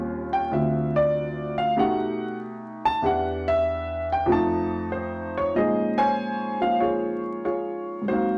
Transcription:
Already playing: D#2 A#2 G3 C4 C#4 F4
0.33 G5
0.51 D2 D3 C4 F4 E5
0.96 D5
1.58 F5
1.77 B2 A3 D#4 G4 F#5
2.85 A5
3.02 E2 E3 D4 G4
3.06 F#5
3.48 E5
4.12 G5
4.26 F2 F3 A3
4.30 D#4 A5
4.92 C5
5.38 C#5
5.55 A#2 F3 G#3 C#4 D#4 G#4 C5 D#5
5.98 C5 C#5 G#5
6.61 F3 A#3 F5
6.80 F4 G#4 C#5
7.45 F4 G#4 C#5
8.02 G#2 F#3
8.08 A#3 C4 D#4 F#4 C5
8.13 F5

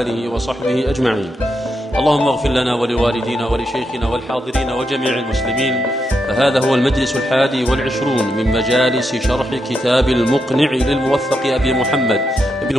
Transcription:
Already playing: G2 B4 D5
0.07 B3 D4 G4, bombo rim
0.34 B3 D4 G4, bombo low
0.60 D3 B4, bombo rim
0.65 D5
0.86 B3 D4 G4, bombo low
1.00 bombo rim
1.11 B3 D4 G4, bombo rim
1.38 A2 C5 E5, bombo rim, bombo low
1.65 C4 E4 A4, bombo rim
1.91 C4 E4 A4 D5 G5, bombo low
2.18 E2 E5 A5, bombo rim
2.44 C4 E4 A4, bombo low
2.57 bombo rim
2.70 C4 E4 A4
2.97 A2 E5 A5, bombo low
3.06 A5
3.12 A5
3.21 C4 E4 A5, bombo rim
3.25 A4 A5
3.35 A5
3.43 A5
3.49 C4 E4 A4 A5, bombo low
3.59 A5
3.66 A5
3.74 E2 A5, bombo rim
3.82 A5
3.89 A5
3.97 A5
4.02 C4 E4 A4 A5, bombo rim, bombo low
4.12 A5
4.28 C4 E4 A4, bombo rim
4.42 bombo rim
4.54 C3 E4 G4 C5 D5 E5 G5, bombo low, shaker
4.59 C5
4.68 bombo rim
4.80 C4 E4 G4 C5 E5 G5, shaker
4.92 E4 C5 G5
5.05 C4 E4 G4 C5 E5 G5, bombo rim, shaker
5.31 G2 E4 C5 E5 G5, bombo low
5.45 E4 C5 G5, bombo rim
5.58 C4 E4 G4 C5 E5 G5, shaker
5.85 C4 E4 G4 C5 E5 G5, bombo rim
5.98 E4 C5 G5
6.10 G2 G4 B4 D5 G5 B5, bombo low, shaker
6.24 bombo rim
6.36 B3 D4 G4 B4 D5 G5 B5, shaker
6.49 B4 D5 B5
6.62 B3 D4 G4 B4 D5 G5 B5, bombo rim, shaker
6.87 D3 B4 D5 G5 B5, bombo low
7.02 B4 D5 B5
7.14 B3 D4 G4 B4 D5 G5 B5, shaker
7.41 B3 D4 G4 B4 D5 G5 B5, bombo rim
7.55 B4 D5 B5
7.66 A2 E4 A4 C5 E5 A5, bombo low, shaker
7.81 bombo rim
7.93 C4 E4 A4 E5 A5, shaker
8.06 E4 A4 A5
8.18 C4 E4 A4 C5 E5 A5, bombo rim, shaker
8.45 E2 E4 A4 E5 A5, bombo low
8.58 E4 A4 A5, bombo rim
8.70 C4 E4 A4 C5 E5 A5, shaker
8.97 C4 E4 A4 D5 E5 A5, bombo rim
9.11 E4 A4 A5
9.23 A2 E4 A4 C5 E5 A5, bombo low, shaker
9.36 bombo rim
9.50 C4 E4 A4 E5 A5
9.62 E4 A4 A5, bombo rim
9.75 C4 E4 A4 C5 E5 A5, bombo rim, shaker
9.88 shaker
10.01 E2 E4 A4 C5 E5 A5, bombo low
10.14 E4 A4 A5, bombo rim
10.27 C4 E4 A4 C5 E5 A5, shaker
10.41 shaker
10.53 C4 E4 A4 E5 A5, bombo rim
10.67 E4 A4 A5
10.80 C3 E4 G4 C5 E5 G5, bombo low, shaker
10.93 bombo rim
11.06 C4 E4 G4 C5 E5 G5, shaker
11.20 E4 C5 G5
11.31 C4 E4 G4 C5 E5 G5, bombo rim, shaker
11.58 G2 E4 C5 E5 G5, bombo low
11.72 E4 C5 G5, bombo rim
11.84 C4 E4 G4 E5, shaker
11.88 E4 C5 G5
12.09 C4 E4 G4, bombo rim
12.13 E4 C5 E5 G5
12.27 E4 C5 G5
12.36 G2 G4 D5, bombo low, shaker
12.40 B4 D5 G5 B5
12.50 bombo rim
12.63 B3 D4 G4 B4 D5 G5 B5

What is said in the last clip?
آله وصحبه أجمعين. اللهم اغفر لنا ولوالدينا ولشيخنا والحاضرين وجميع المسلمين. فهذا هو المجلس الحادي والعشرون من مجالس شرح كتاب المقنع للموفق أبي محمد ابن